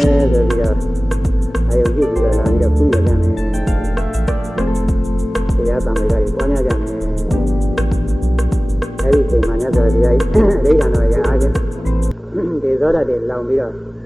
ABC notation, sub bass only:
X:1
M:4/4
L:1/16
Q:"Swing 16ths" 1/4=99
K:Am
V:1 name="Sub bass" clef=bass
A,,,3 E,,,3 G,,,4 A,,,2 z2 A,,,2 | D,,3 F,,3 F,,,2 F,,,3 A,,, z2 F,,,2- | F,,,3 F,,,3 E,,,4 F,,,2 z2 D,,,2 | G,,,3 A,,,3 B,,,2 z G,,, z G,,, z B,,, E,,, z |
A,,,3 E,,,3 G,,,4 A,,,2 z2 A,,,2 |]